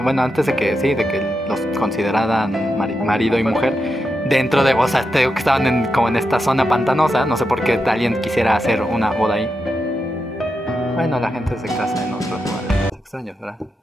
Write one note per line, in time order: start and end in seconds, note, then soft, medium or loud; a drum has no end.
0.00 0.45 E2 medium
0.00 0.46 E2 medium
0.00 0.46 E3 medium
0.00 4.53 E3 medium
0.00 0.52 G3 medium
0.00 8.60 G3 medium
0.00 0.45 F#4 medium
0.00 0.45 B4 medium
0.00 0.46 B4 medium
0.00 0.50 D5 medium
0.00 0.45 E5 medium
0.00 0.46 F#5 medium
0.00 0.52 F#5 soft
0.49 4.53 E2 medium
0.49 10.63 E2 medium
0.49 4.53 E3 soft
0.49 1.46 C4 medium
0.49 4.53 C4 medium
0.49 4.53 D4 medium
0.49 1.46 E4 medium
0.49 1.02 C5 medium
0.49 1.47 D5 medium
1.00 2.49 D5 medium
1.51 2.48 C4 medium
1.51 2.48 E4 medium
1.51 2.49 B4 medium
2.53 3.50 C4 medium
2.53 3.50 E4 medium
2.53 3.50 E5 medium
3.54 4.51 C4 medium
3.54 4.51 E4 medium
3.54 4.52 D5 medium
4.05 4.58 D5 medium
4.56 8.60 E2 medium
4.56 8.60 E3 soft
4.56 10.63 E3 medium
4.56 5.53 G3 medium
4.56 5.53 F#4 medium
4.56 5.54 B4 medium
4.56 5.54 E5 medium
4.56 8.60 F#5 medium
5.57 6.55 G3 medium
5.57 6.10 A4 medium
5.57 6.55 E5 medium
5.57 6.55 F#5 medium
6.08 6.61 G4 medium
6.59 7.57 G3 medium
6.59 7.07 F#4 medium
6.59 7.57 F#4 soft
6.59 7.57 E5 medium
7.09 7.63 A4 medium
7.60 8.58 G3 medium
7.60 8.58 F#4 medium
7.60 7.72 B4 medium
7.60 8.59 E5 medium
8.11 9.17 C5 medium
8.64 10.63 E2 soft
8.64 10.63 E3 medium
8.64 9.60 C4 medium
8.64 10.65 C4 medium
8.64 9.61 E4 medium
8.64 10.65 G4 medium
8.64 10.65 D5 medium
8.64 9.61 D5 medium
9.11 10.44 D5 medium
9.65 10.62 C4 medium
9.65 10.62 E4 medium
9.65 10.62 D5 medium
10.40 12.15 D#5 medium
10.67 12.67 B1 soft
10.67 12.66 B2 soft
10.67 12.69 B2 medium
10.67 12.68 F#3 medium
10.67 11.63 B3 medium
10.67 12.68 D#4 medium
10.67 11.64 F#4 soft
10.67 12.68 B4 medium
10.67 11.64 D#5 medium
10.67 12.68 F#5 medium
11.68 12.65 B3 medium
11.68 12.65 F#4 medium
11.68 12.65 F#5 medium
11.68 snare soft
11.95 snare soft
12.20 snare medium
12.45 snare medium
12.69 12.90 G2 medium
12.69 12.90 G2 loud
12.69 12.90 D3 medium
12.69 12.90 G3 medium
12.69 12.90 B3 medium
12.69 12.90 D4 medium
12.69 12.90 F#4 medium
12.69 12.90 A4 medium
12.69 12.90 B4 medium
12.69 12.90 D5 loud
12.69 12.90 F#5 medium
12.69 kick loud
12.69 crash loud